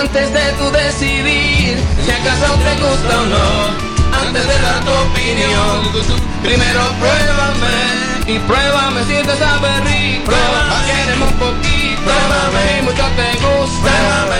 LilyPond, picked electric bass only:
\new Staff \with { instrumentName = "Picked electric bass" } { \clef bass \time 6/8 \key d \major \tempo 4. = 59 cis,4 cis,2 | d,8 d,2 r8 | e,8 e,4 e,4. | fis,8 fis,2 r8 |
g,8 g,4 g,4. | d,8 d,2 r8 | e,8 e,4 e,4. | }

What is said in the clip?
antes de tu decidir si acaso te gusta o no, antes de dar tu opinión, primero pruébame y pruébame si te sabe rico, Pruébame. quieres un poquito, Pruébame. si mucho te gusta, Pruébame.